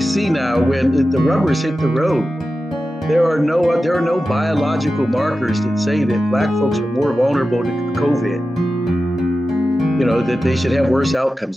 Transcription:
steel-string acoustic guitar
Already playing: F2 D#3 G#3 C4
0.24 C4
0.55 F2
1.16 D#3
1.47 D#3
1.78 D#3
2.09 A#3
2.40 A#3
2.71 C#4
3.02 D#3
3.63 A#3
3.94 F#4
4.26 G#2
4.56 C4
4.87 G#3
5.17 D#4
5.48 G#2
6.10 G#3
6.40 G#4
6.71 A#2
7.02 C#4
7.33 F3
7.65 C4
7.95 A#2
8.56 F3
8.87 F2
9.18 F2
9.49 G#3
9.80 D#3
10.11 C4
10.41 F2
11.03 D#3

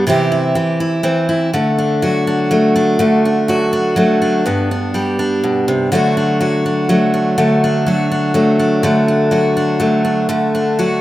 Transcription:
steel-string acoustic guitar
0.07 C3 E3 C4 E4 G4
0.32 E4
0.55 E3 G4
0.80 E4
1.03 E3 C4
1.29 E4
1.53 D3 A3
1.78 D4
2.02 F#3 F#4
2.27 D4
2.51 F#3 A3
2.76 D4
2.99 D3 A3
3.25 D4
3.48 F#3 F#4
3.73 D4
3.96 F#3 A3
4.22 D4
4.46 G2 B3
4.71 D4
4.94 G3 G4
5.19 D4
5.44 B2
5.68 C3
5.92 D3 F#3 A3 D4 F#4
6.17 D4
6.40 F#3 F#4
6.66 D4
6.89 F#3 A3
7.14 D4
7.38 D3 A3
7.64 D4
7.86 F#3 F#4
8.11 D4
8.34 F#3 A3
8.59 D4
8.83 D3 A3
9.08 D4
9.31 F#3 F#4
9.57 D4
9.80 F#3 A3
10.05 D4
10.29 D3 A3
10.55 D4
10.79 F#3 F#4

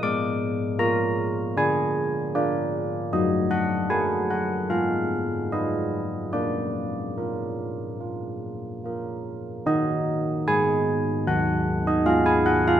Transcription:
church bells
0.03 G#3 D6
0.79 F4 A#4 A#5
1.57 D4 G#5
2.35 F4 A#4 D5
3.13 F#3 D#5
3.51 F#5
3.90 F#4 A#4 G#5
4.30 F#5
4.70 G#3 F5
5.52 F4 B4 D#5
6.33 A#3 D5
7.18 F4 A#4
8.00 F4
8.84 F4 A#4
9.66 D#4 A#4 D#5
10.48 G#3 G#5
11.27 D#3 F#5
11.87 D#5
12.06 G#3 F5
12.26 G#5
12.46 F#5
12.68 F5

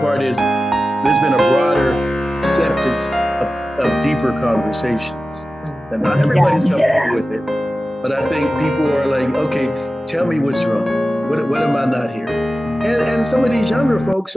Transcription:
grand piano
Already playing: G#2 C5 F5
0.38 G#3 C4 D#4 G#5
0.72 A#5
1.05 G#5
1.39 F4 C5
1.75 C#2
2.43 F3 G#3 C#4 C#5
2.77 D#5
3.12 F5
3.84 D#2 G4 D#5
4.54 G3 A#3 D#4
6.04 G#2 D#4 C5
6.39 D#3
6.75 G#3
7.12 C4
7.47 G#3 C5
8.18 F2 A#4
8.25 C5
8.35 A#4
8.42 C5
8.48 C3 A#4
8.56 C5
8.64 A#4
8.85 G#3 G#4
9.18 C4
9.34 C5
9.51 G#3 C5
10.20 A#2
10.53 F3 C#5
10.86 G#3 C#5
11.23 C#4
11.56 G#3 F5
12.27 D#2 G#4 D#5
12.66 A#2
12.81 D#5
12.99 D#2 G4 D#5
13.35 A#2 C5
13.55 A#4
13.72 D#3
14.09 G3

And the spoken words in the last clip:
part is there's been a broader acceptance of, of deeper conversations. Mm-hmm. And not everybody's yeah. comfortable with it, but I think people are like, okay, tell me what's wrong. What, what am I not hearing? and and some of these younger folks